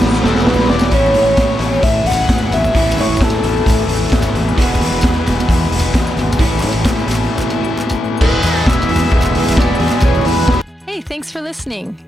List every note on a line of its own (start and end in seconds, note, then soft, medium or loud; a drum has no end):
0.00 0.21 A1 medium
0.00 0.23 A2 loud
0.00 0.90 E3 medium
0.00 0.91 G#3 medium
0.00 0.91 B3 medium
0.00 0.91 E4 medium
0.00 snare medium
0.13 snare medium
0.23 0.45 E1 loud
0.23 0.46 E2 loud
0.23 0.48 A4 medium
0.23 snare medium
0.35 snare medium
0.46 0.67 A#1 medium
0.46 0.68 A#2 loud
0.46 0.71 B4 medium
0.46 snare loud
0.59 snare medium
0.68 0.90 E1 loud
0.68 0.91 E2 medium
0.68 0.95 D5 loud
0.68 snare medium
0.81 snare medium
0.91 1.15 A1 medium
0.91 1.62 A2 medium
0.91 1.62 E3 medium
0.91 1.61 A3 medium
0.91 1.60 C#4 medium
0.91 1.59 E4 loud
0.91 1.83 C#5 medium
0.91 kick medium
0.91 closed hi-hat medium
1.13 1.23 A2 medium
1.13 closed hi-hat medium
1.24 1.33 A1 medium
1.37 1.55 A2 medium
1.37 kick loud
1.37 snare loud
1.37 closed hi-hat medium
1.58 1.77 A1 medium
1.58 2.74 E3 medium
1.58 2.74 A3 medium
1.58 2.73 C#4 medium
1.58 2.76 E4 medium
1.58 closed hi-hat medium
1.63 2.72 A2 medium
1.83 2.01 A2 medium
1.83 2.08 E5 loud
1.83 kick loud
1.83 closed hi-hat medium
2.04 2.22 A1 loud
2.04 2.52 F#5 loud
2.04 closed hi-hat medium
2.29 2.52 A2 medium
2.29 kick loud
2.29 snare loud
2.29 closed hi-hat medium
2.51 2.68 A1 medium
2.51 2.74 E5 loud
2.51 closed hi-hat medium
2.73 2.98 A1 loud
2.73 3.41 A2 medium
2.73 3.45 E3 medium
2.73 3.42 A3 medium
2.73 3.43 C#4 medium
2.73 3.42 E4 loud
2.73 3.02 E5 medium
2.73 kick medium
2.73 closed hi-hat medium
2.96 3.05 A2 medium
2.96 3.22 C#5 medium
2.96 closed hi-hat medium
3.08 3.17 A1 medium
3.21 3.38 A2 medium
3.21 4.32 A4 medium
3.21 kick loud
3.21 snare loud
3.21 closed hi-hat medium
3.42 3.60 A1 medium
3.42 4.57 A2 medium
3.42 4.58 E3 medium
3.42 4.57 A3 medium
3.42 4.56 C#4 medium
3.42 4.60 E4 medium
3.42 closed hi-hat medium
3.66 3.83 A2 medium
3.66 kick loud
3.66 closed hi-hat medium
3.88 4.06 A1 medium
3.88 closed hi-hat medium
4.12 4.35 A2 medium
4.12 kick loud
4.12 snare loud
4.12 closed hi-hat medium
4.33 4.51 A1 medium
4.33 closed hi-hat medium
4.57 4.81 E1 medium
4.57 5.24 E2 medium
4.57 5.24 B2 medium
4.57 5.26 E3 medium
4.57 5.26 G#3 medium
4.57 5.24 B3 medium
4.57 5.24 E4 loud
4.57 6.39 F#4 loud
4.57 kick medium
4.57 closed hi-hat medium
4.79 4.88 E2 medium
4.79 closed hi-hat medium
4.91 5.00 E1 medium
5.03 5.20 E2 medium
5.03 kick loud
5.03 snare loud
5.03 closed hi-hat medium
5.24 5.43 E1 medium
5.24 6.38 B2 medium
5.24 6.39 E3 medium
5.24 6.40 G#3 medium
5.24 6.38 B3 medium
5.24 6.41 E4 medium
5.24 closed hi-hat medium
5.28 6.39 E2 medium
5.49 5.66 E2 medium
5.49 kick loud
5.49 closed hi-hat medium
5.72 5.89 E1 loud
5.72 closed hi-hat medium
5.94 6.18 E2 medium
5.94 kick loud
5.94 snare loud
5.94 closed hi-hat loud
6.17 6.34 G#1 medium
6.17 closed hi-hat medium
6.38 6.64 A1 loud
6.38 7.06 A2 medium
6.38 7.06 E3 medium
6.38 7.07 A3 loud
6.38 7.06 C#4 loud
6.38 7.05 E4 loud
6.38 kick loud
6.38 closed hi-hat medium
6.62 6.71 A2 medium
6.62 closed hi-hat medium
6.74 6.83 A1 medium
6.84 7.02 A2 medium
6.84 kick loud
6.84 snare loud
6.84 closed hi-hat medium
7.06 7.25 A1 medium
7.06 8.21 A2 medium
7.06 8.20 E3 medium
7.06 8.20 A3 medium
7.06 8.19 C#4 medium
7.06 8.19 E4 medium
7.06 closed hi-hat medium
8.20 8.38 E1 loud
8.20 9.10 E2 medium
8.20 8.89 B2 loud
8.20 8.65 E3 loud
8.20 8.67 G#3 loud
8.20 8.68 B3 loud
8.20 10.62 G#4 medium
8.20 8.69 G#4 loud
8.20 8.57 B4 loud
8.20 10.62 E5 medium
8.20 10.62 B5 medium
8.20 10.00 E6 medium
8.20 kick loud
8.20 crash loud
8.43 8.61 E2 medium
8.43 10.02 E3 medium
8.43 open hi-hat medium
8.57 8.68 A4 loud
8.65 8.84 E1 loud
8.65 8.91 E3 medium
8.65 8.90 G#3 medium
8.65 8.89 B3 medium
8.65 8.88 G#4 medium
8.65 8.89 E5 loud
8.65 kick loud
8.65 snare loud
8.88 9.06 E2 medium
8.88 9.12 E3 medium
8.88 9.11 G#3 medium
8.88 9.12 B3 medium
8.88 9.34 E4 medium
8.88 9.13 G#4 medium
8.88 9.53 E5 loud
8.88 open hi-hat medium
9.11 9.37 E1 medium
9.11 9.79 E2 medium
9.11 9.80 B2 medium
9.11 9.56 E3 medium
9.11 9.56 G#3 loud
9.11 9.57 B3 medium
9.11 9.58 G#4 loud
9.11 kick loud
9.34 9.59 E2 medium
9.34 10.62 E4 medium
9.34 open hi-hat medium
9.56 9.74 E1 medium
9.56 9.82 E3 medium
9.56 9.80 G#3 medium
9.56 9.79 B3 medium
9.56 9.78 G#4 medium
9.56 10.06 D5 loud
9.56 kick loud
9.56 snare loud
9.79 9.88 E2 medium
9.79 10.03 E3 medium
9.79 10.03 G#3 medium
9.79 10.03 B3 medium
9.79 10.04 G#4 medium
9.79 open hi-hat medium
9.91 snare soft
10.02 10.20 E1 loud
10.02 10.62 E2 medium
10.02 10.62 B2 medium
10.02 10.47 E3 medium
10.02 10.48 G#3 loud
10.02 10.48 B3 loud
10.02 10.49 G#4 loud
10.02 10.28 C#5 loud
10.02 10.62 F#6 medium
10.02 kick loud
10.25 10.42 E2 medium
10.25 10.62 E3 medium
10.25 10.62 B4 medium
10.25 open hi-hat medium
10.47 10.62 E1 loud
10.47 10.62 E3 medium
10.47 10.62 G#3 medium
10.47 10.62 B3 medium
10.47 10.62 G#4 medium
10.47 kick loud
10.47 snare loud